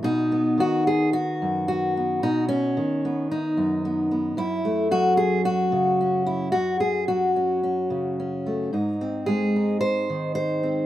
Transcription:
0.03 B2 D#4
0.32 B3
0.58 D#3 F#4
0.87 G#4
1.13 F#4
1.42 F#2
1.68 F#4
1.97 B3
2.23 B2 D#4
2.49 C#4
2.77 D#3
3.05 B3
3.31 D#4
3.57 F#2
3.85 B3
4.11 B3
4.37 F#2 E4
4.65 A3
4.91 F#3 F#4
5.17 G#4
5.45 F#4
5.72 C#3
6.01 C#4
6.26 E4
6.52 F#2 F#4
6.80 G#4
7.08 F#3 F#4
7.36 C#4
7.63 C#4
7.90 C#3
8.20 C#4
8.46 A3
8.73 G#2 D#4
9.01 C4
9.26 G#3 G#4
9.56 D#4
9.81 C5
10.10 D#3
10.35 C5
10.63 C4

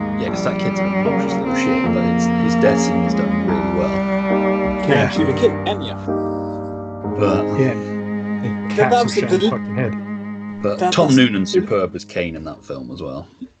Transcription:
Already playing: D#2 G#3 A#3 D#4 G#4
0.27 A#1 G3
1.05 C#3 A#3 A#4
1.46 C4
1.84 F2 A#3
2.65 A#3 C#4 G#4
3.06 G#3
3.48 C2 G3
4.29 A#3 D#4 G4
5.16 G2 D#3
6.07 A#3 D#4 G4
7.04 G#2 G#3
7.11 G#3
7.18 C4
7.25 D#4
7.32 G#4
7.39 D#5

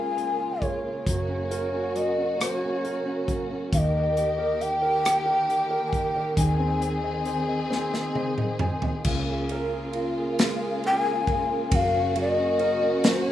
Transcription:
Already playing: C#2 C#3 G#3 A#3 F4 G#4 A#4 G#5
0.16 A#3, closed hi-hat
0.39 F4
0.61 G#4 C#5, kick, closed hi-hat
0.84 F4
1.05 F#1 F#3 F#4, kick, closed hi-hat
1.29 C#4
1.51 A#4, closed hi-hat
1.72 C#4
1.95 F#3 D#5, closed hi-hat
2.18 C#4
2.39 F#3 C5, cross-stick, closed hi-hat
2.54 C#5
2.63 C#4
2.84 A#4, closed hi-hat
3.06 C#4
3.28 F#3, kick, closed hi-hat
3.51 C#4
3.71 D#2 D#3 G4 F5, kick, closed hi-hat
3.78 D#5
3.94 A#3
4.17 G4, closed hi-hat
4.38 A#4
4.60 G4 G5, closed hi-hat
4.82 A#4
5.04 A#3, cross-stick, closed hi-hat
5.26 A#4
5.48 G4, closed hi-hat
5.70 A#4
5.87 G#5
5.93 G4 G5, kick, closed hi-hat
6.16 A#4
6.36 D#2 D#3 C4 G#4 G#5, kick, closed hi-hat
6.59 C4
6.81 C5, closed hi-hat
7.04 D#5
7.25 C5, closed hi-hat
7.48 D#5
7.70 C4, snare
7.94 D#5, snare
8.15 C5 D#5, high tom
8.38 D#5, mid tom
8.59 C5 G#5, mid tom
8.82 D#5, floor tom
9.04 C#2 C#3 A#3 F4, kick, crash
9.28 G#4
9.49 A#4, ride
9.73 G#4
9.93 F4, ride
10.18 G#4
10.39 G#3, snare, ride
10.63 G#4
10.84 A#4 G5, ride
11.00 G#5
11.07 G#4
11.27 F4, kick, ride
11.50 G#4
11.71 F#1 F#3 F#4 F5, kick, ride
11.94 C#4
12.15 F#3, ride
12.20 D#5
12.38 C#4
12.59 A#4, ride
12.82 C#4
13.04 F#3, snare, ride
13.08 C5
13.24 C#4 C#5

